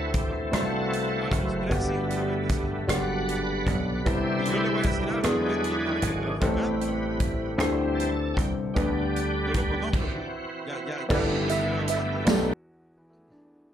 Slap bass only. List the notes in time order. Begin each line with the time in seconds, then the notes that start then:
Already playing: D2
0.53 C2
1.31 F#1
1.71 G1
2.88 F#1
3.67 B1
4.06 C2
5.24 E2
6.02 G#1
6.42 A1
7.58 D2
8.37 C2
8.76 D2
11.10 G1
12.27 B1